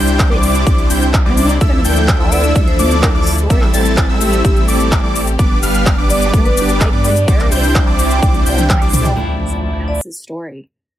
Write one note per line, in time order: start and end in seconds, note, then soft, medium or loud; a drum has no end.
0.00 0.29 C2 loud
0.00 1.59 C3 medium
0.00 0.28 G3 medium
0.00 1.59 C4 medium
0.00 0.28 D4 medium
0.00 3.46 D4 medium
0.00 0.28 E4 medium
0.00 3.46 E4 medium
0.00 1.57 G4 medium
0.00 0.28 C5 medium
0.00 0.28 G5 medium
0.00 0.28 G6 medium
0.08 closed hi-hat soft
0.08 shaker soft
0.19 kick loud
0.19 clap loud
0.19 closed hi-hat medium
0.19 shaker soft
0.31 0.64 C2 loud
0.31 0.64 G3 medium
0.31 0.64 D4 medium
0.31 0.64 E4 medium
0.31 0.64 C5 medium
0.31 0.64 D5 medium
0.31 0.64 D6 loud
0.43 open hi-hat loud
0.43 shaker medium
0.55 closed hi-hat medium
0.55 shaker soft
0.67 0.88 C2 loud
0.67 0.88 G3 medium
0.67 0.88 D4 medium
0.67 0.88 E4 medium
0.67 0.88 D5 medium
0.67 0.88 D6 medium
0.67 kick loud
0.67 closed hi-hat medium
0.67 shaker soft
0.78 closed hi-hat soft
0.90 1.23 C2 loud
0.90 1.07 G3 medium
0.90 1.07 D4 medium
0.90 1.07 E4 medium
0.90 1.07 C5 medium
0.90 1.07 G5 medium
0.90 1.07 G6 medium
0.90 open hi-hat loud
0.90 shaker medium
1.02 closed hi-hat medium
1.02 shaker soft
1.14 kick loud
1.14 clap loud
1.14 closed hi-hat medium
1.14 shaker soft
1.26 1.59 C2 medium
1.26 1.53 G3 medium
1.26 1.53 D4 medium
1.26 1.53 E4 medium
1.26 1.53 C5 medium
1.26 1.53 D5 medium
1.26 1.53 D6 medium
1.37 open hi-hat loud
1.37 shaker medium
1.49 closed hi-hat medium
1.49 shaker soft
1.61 1.82 D2 medium
1.61 3.48 D3 medium
1.61 1.81 F3 medium
1.61 3.48 F3 medium
1.61 1.81 D4 medium
1.61 1.81 E4 medium
1.61 1.81 A4 medium
1.61 3.48 A4 medium
1.61 1.81 E5 loud
1.61 1.81 E6 medium
1.61 kick loud
1.61 closed hi-hat medium
1.61 shaker soft
1.85 2.18 D2 loud
1.85 2.17 F3 medium
1.85 2.17 D4 medium
1.85 2.17 E4 medium
1.85 2.17 A4 medium
1.85 2.17 G5 medium
1.85 2.17 G6 loud
1.85 open hi-hat loud
1.85 shaker medium
1.96 closed hi-hat soft
1.96 shaker soft
2.08 kick loud
2.08 clap loud
2.08 closed hi-hat medium
2.08 shaker soft
2.20 2.53 D2 loud
2.20 2.53 F3 medium
2.20 2.53 D4 medium
2.20 2.53 E4 medium
2.20 2.53 A4 medium
2.20 2.53 E5 medium
2.20 2.53 E6 medium
2.32 2.51 D5 medium
2.32 open hi-hat loud
2.32 shaker medium
2.44 closed hi-hat medium
2.44 shaker soft
2.56 2.77 D2 loud
2.56 2.77 F3 medium
2.56 2.77 D4 medium
2.56 2.77 E4 medium
2.56 2.77 A4 medium
2.56 2.77 E5 medium
2.56 kick loud
2.56 closed hi-hat medium
2.56 shaker soft
2.67 2.86 C5 medium
2.67 closed hi-hat soft
2.79 3.12 D2 loud
2.79 3.12 F3 medium
2.79 3.12 D4 medium
2.79 3.12 E4 medium
2.79 3.12 A4 medium
2.79 3.12 D5 medium
2.79 3.12 D6 medium
2.79 open hi-hat loud
2.79 shaker medium
2.91 closed hi-hat medium
2.91 shaker soft
3.03 kick loud
3.03 clap loud
3.03 closed hi-hat medium
3.03 shaker soft
3.15 3.48 D2 loud
3.15 3.32 F3 medium
3.15 3.32 D4 medium
3.15 3.32 E4 medium
3.15 3.32 A4 medium
3.15 3.32 D5 medium
3.15 3.32 D6 medium
3.27 open hi-hat loud
3.27 shaker medium
3.38 closed hi-hat medium
3.38 shaker soft
3.50 3.71 A1 medium
3.50 3.70 G3 medium
3.50 5.37 A3 medium
3.50 5.37 C4 medium
3.50 3.70 C4 medium
3.50 3.70 E4 medium
3.50 9.13 G4 medium
3.50 3.70 A4 medium
3.50 3.70 E5 medium
3.50 3.70 E6 medium
3.50 kick loud
3.50 closed hi-hat medium
3.50 shaker soft
3.62 clap soft
3.74 4.07 A1 loud
3.74 4.06 G3 medium
3.74 4.06 C4 medium
3.74 4.06 E4 medium
3.74 3.93 A4 loud
3.74 4.06 A4 medium
3.74 4.06 A5 medium
3.74 4.06 A6 loud
3.74 open hi-hat loud
3.74 shaker medium
3.86 closed hi-hat medium
3.86 shaker soft
3.97 kick loud
3.97 clap loud
3.97 closed hi-hat medium
3.97 shaker soft
4.09 4.42 A1 loud
4.09 4.42 G3 medium
4.09 4.42 C4 medium
4.09 4.42 E4 medium
4.09 4.42 A4 medium
4.09 4.42 E5 medium
4.09 4.42 E6 medium
4.21 4.56 G4 medium
4.21 open hi-hat loud
4.21 shaker medium
4.33 closed hi-hat medium
4.33 shaker medium
4.45 4.66 A1 loud
4.45 4.66 G3 medium
4.45 4.66 C4 medium
4.45 4.66 E4 medium
4.45 4.66 A4 medium
4.45 4.66 E5 medium
4.45 4.66 E6 medium
4.45 kick loud
4.45 closed hi-hat medium
4.45 shaker soft
4.56 closed hi-hat soft
4.68 5.01 A1 loud
4.68 5.01 G3 medium
4.68 5.01 C4 medium
4.68 5.01 E4 medium
4.68 5.01 A4 medium
4.68 5.01 D5 medium
4.68 5.01 D6 medium
4.68 open hi-hat loud
4.68 shaker medium
4.80 closed hi-hat medium
4.80 shaker soft
4.92 kick loud
4.92 clap loud
4.92 closed hi-hat medium
4.92 shaker soft
5.04 5.37 A1 medium
5.04 5.21 G3 medium
5.04 5.21 C4 medium
5.04 5.21 E4 medium
5.04 5.21 A4 medium
5.04 5.21 D5 medium
5.04 5.21 D6 medium
5.16 open hi-hat loud
5.16 shaker medium
5.27 closed hi-hat medium
5.27 shaker soft
5.39 5.60 G1 loud
5.39 5.59 G3 medium
5.39 5.59 B3 medium
5.39 7.26 B3 medium
5.39 5.59 D4 medium
5.39 9.13 D4 medium
5.39 5.59 B4 medium
5.39 5.59 D5 medium
5.39 5.59 D6 medium
5.39 kick loud
5.39 closed hi-hat medium
5.39 shaker soft
5.63 5.96 G1 loud
5.63 5.95 G3 medium
5.63 5.95 B3 medium
5.63 5.95 D4 medium
5.63 5.95 B4 medium
5.63 5.95 F5 medium
5.63 5.95 F6 medium
5.63 open hi-hat loud
5.63 shaker medium
5.75 closed hi-hat medium
5.75 shaker soft
5.86 kick loud
5.86 clap loud
5.86 closed hi-hat medium
5.86 shaker soft
5.98 6.31 G1 loud
5.98 6.31 G3 medium
5.98 6.31 B3 medium
5.98 6.31 D4 medium
5.98 6.31 B4 medium
5.98 6.31 D5 loud
5.98 6.31 D6 loud
6.10 6.29 D5 loud
6.10 open hi-hat loud
6.10 shaker medium
6.22 closed hi-hat medium
6.22 shaker soft
6.33 6.55 G1 loud
6.33 6.55 G3 medium
6.33 6.55 B3 medium
6.33 6.55 D4 medium
6.33 6.55 B4 medium
6.33 6.55 D6 medium
6.33 kick loud
6.33 closed hi-hat medium
6.33 shaker soft
6.45 6.64 B4 medium
6.45 closed hi-hat soft
6.57 6.90 G1 medium
6.57 6.90 G3 medium
6.57 6.90 B3 medium
6.57 6.90 D4 medium
6.57 6.90 B4 medium
6.57 6.90 D5 loud
6.57 6.90 D6 medium
6.57 open hi-hat loud
6.57 shaker medium
6.69 closed hi-hat medium
6.69 shaker soft
6.81 kick loud
6.81 clap loud
6.81 closed hi-hat medium
6.81 shaker soft
6.93 7.26 G2 medium
6.93 7.10 G3 medium
6.93 7.10 B3 medium
6.93 7.10 D4 medium
6.93 7.10 B4 medium
6.93 7.10 D5 medium
6.93 7.10 D6 medium
7.04 7.23 D5 loud
7.04 open hi-hat loud
7.04 shaker medium
7.16 closed hi-hat medium
7.16 shaker soft
7.28 7.49 C2 loud
7.28 9.15 C3 medium
7.28 7.48 G3 medium
7.28 9.15 C4 medium
7.28 7.48 D4 medium
7.28 7.48 E4 medium
7.28 9.15 E4 medium
7.28 7.48 C5 medium
7.28 7.48 D5 medium
7.28 7.48 D6 medium
7.28 kick loud
7.28 closed hi-hat medium
7.28 shaker soft
7.40 clap soft
7.40 closed hi-hat soft
7.52 7.85 C2 loud
7.52 7.84 G3 medium
7.52 7.84 D4 medium
7.52 7.84 E4 medium
7.52 7.84 C5 medium
7.52 7.84 G5 medium
7.52 7.84 G6 medium
7.52 open hi-hat loud
7.52 shaker medium
7.63 open hi-hat medium
7.63 shaker soft
7.75 kick loud
7.75 clap loud
7.75 closed hi-hat medium
7.75 shaker soft
7.87 8.20 C2 loud
7.87 8.20 G3 medium
7.87 8.20 D4 medium
7.87 8.20 E4 medium
7.87 8.20 C5 medium
7.87 8.20 D5 loud
7.87 8.20 D6 medium
7.99 open hi-hat loud
7.99 shaker medium
8.11 8.30 G5 medium
8.11 closed hi-hat medium
8.11 shaker soft
8.22 8.44 C2 medium
8.22 8.44 G3 medium
8.22 8.44 D4 medium
8.22 8.44 E4 medium
8.22 8.44 C5 medium
8.22 8.44 D5 medium
8.22 8.44 D6 medium
8.22 kick loud
8.22 closed hi-hat medium
8.22 high tom medium
8.22 shaker soft
8.34 closed hi-hat soft
8.34 high tom medium
8.46 8.79 C2 medium
8.46 8.63 G3 medium
8.46 8.63 D4 medium
8.46 8.63 E4 medium
8.46 8.63 C5 medium
8.46 8.63 G5 medium
8.46 8.63 G6 medium
8.46 open hi-hat loud
8.46 shaker medium
8.58 8.77 G5 medium
8.58 closed hi-hat medium
8.58 mid tom medium
8.58 shaker soft
8.70 kick loud
8.70 clap loud
8.70 closed hi-hat medium
8.70 mid tom medium
8.70 shaker soft
8.82 9.15 C2 medium
8.82 9.09 G3 medium
8.82 9.09 D4 medium
8.82 9.09 E4 medium
8.82 9.09 C5 medium
8.82 9.09 D5 medium
8.82 9.09 D6 medium
8.82 closed hi-hat soft
8.94 mid tom loud
8.94 open hi-hat loud
8.94 shaker medium
9.05 9.17 G5 medium
9.05 closed hi-hat medium
9.05 mid tom loud
9.05 shaker soft
9.16 10.01 D2 medium
9.16 10.01 F3 medium
9.16 10.01 A3 medium
9.16 10.01 D4 medium
9.16 10.01 E4 medium
9.16 10.01 D5 medium
9.16 10.01 E5 medium
9.16 10.01 A5 medium
9.16 impact medium
9.88 10.01 D5 medium